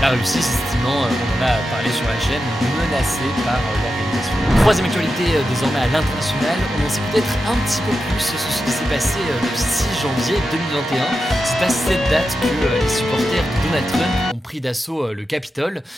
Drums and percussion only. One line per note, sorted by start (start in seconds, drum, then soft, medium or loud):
0.16 open hi-hat soft
0.34 snare medium
0.34 open hi-hat medium
0.53 kick medium
0.53 open hi-hat soft
0.72 kick medium
0.72 open hi-hat medium
0.91 open hi-hat soft
1.10 snare loud
1.10 open hi-hat medium
1.29 kick medium
1.29 open hi-hat medium
1.48 kick loud
1.48 open hi-hat medium
1.67 open hi-hat medium
1.86 snare loud
1.86 open hi-hat medium
2.04 kick medium
2.04 open hi-hat medium
2.23 kick loud
2.23 open hi-hat medium
2.42 open hi-hat soft
2.61 snare loud
2.61 open hi-hat medium
2.80 kick medium
2.80 open hi-hat medium
2.99 kick loud
2.99 open hi-hat medium
3.18 open hi-hat soft
3.37 snare loud
3.37 open hi-hat medium
3.56 kick medium
3.56 open hi-hat medium
3.75 kick medium
3.75 open hi-hat medium
3.94 open hi-hat soft
4.13 snare loud
4.13 open hi-hat medium
4.32 kick medium
4.32 open hi-hat soft
4.51 kick loud
4.51 snare medium
4.69 snare medium
4.88 snare medium
5.07 snare medium
5.26 kick medium
5.26 open hi-hat medium
5.26 crash medium
5.45 open hi-hat soft
5.64 snare loud
5.64 open hi-hat medium
5.83 kick medium
5.83 open hi-hat medium
6.02 kick loud
6.02 open hi-hat medium
6.22 open hi-hat soft
6.40 snare medium
6.40 open hi-hat medium
6.59 kick medium
6.59 open hi-hat medium
6.78 kick loud
6.78 open hi-hat medium
6.97 open hi-hat soft
7.16 snare loud
7.16 open hi-hat medium
7.35 kick medium
7.35 open hi-hat medium
7.53 kick loud
7.53 open hi-hat medium
7.72 open hi-hat soft
7.91 snare loud
7.91 open hi-hat medium
8.10 kick loud
8.10 open hi-hat medium
8.29 open hi-hat medium
8.49 open hi-hat medium
8.67 snare loud
8.67 open hi-hat medium
8.85 kick medium
8.85 open hi-hat medium
9.04 kick loud
9.04 open hi-hat medium
9.23 open hi-hat soft
9.42 snare loud
9.42 open hi-hat medium
9.61 kick medium
9.61 open hi-hat medium
9.80 kick loud
9.80 open hi-hat medium
9.98 open hi-hat medium
10.17 snare loud
10.17 open hi-hat medium
10.36 kick medium
10.36 open hi-hat medium
10.93 snare medium
11.12 snare medium
11.30 kick loud
11.30 crash loud
11.68 snare loud
11.68 open hi-hat medium
11.87 kick loud
12.06 kick loud
12.06 open hi-hat medium
12.43 snare loud
12.43 open hi-hat medium
12.62 kick medium
12.81 kick loud
12.81 open hi-hat medium
13.18 snare loud
13.18 open hi-hat medium
13.37 kick medium
13.56 kick loud
13.56 open hi-hat medium
13.94 snare loud
13.94 open hi-hat medium
14.13 kick medium